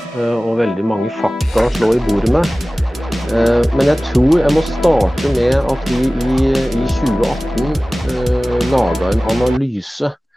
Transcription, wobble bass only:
X:1
M:4/4
L:1/8
Q:1/4=175
K:Em
V:1 name="Wobble bass" clef=bass
z8 | E,,,3 E,,,2 D,,3 | B,,,8 | E,,,3 E,,,2 D,,3 |
E,,,3 E,,,4- E,,, | E,,,3 E,,,2 D,,3 | B,,,8 |]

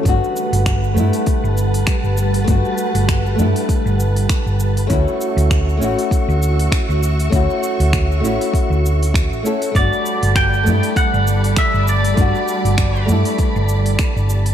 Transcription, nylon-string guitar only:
X:1
M:4/4
L:1/8
Q:"Swing 16ths" 1/4=99
K:Glyd
V:1 name="Nylon-string guitar"
[A,B,DF]3 [A,B,DE]4- [A,B,DE] | [A,B,DF]3 [A,B,DE]4- [A,B,DE] | [A,CEF]3 [A,CEF]4- [A,CEF] | [A,CEF]3 [A,CEF]4 [A,CEA] |
[A,B,DF]3 [A,B,DE]4- [A,B,DE] | [A,B,DF]3 [A,B,DE]4- [A,B,DE] |]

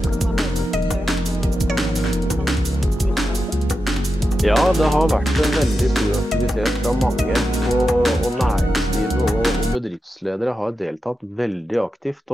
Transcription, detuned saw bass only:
X:1
M:4/4
L:1/16
Q:1/4=172
K:G#dor
V:1 name="Detuned saw bass" clef=bass
E,,,6- E,,, z D,,,2 E,,,6- | E,,,3 G,,,4- G,,, E,,,2 C,,6 | F,,,6- F,,, z C,,2 F,,,6- | F,,,3 G,,,4- G,,, F,,,2 C,,4 G,,,2 |
G,,,6- G,,, z F,,,2 G,,,6- | G,,,3 A,,,4- A,,, G,,,2 D,,4 z2 | D,,,6- D,,, z C,,2 D,,,6 |]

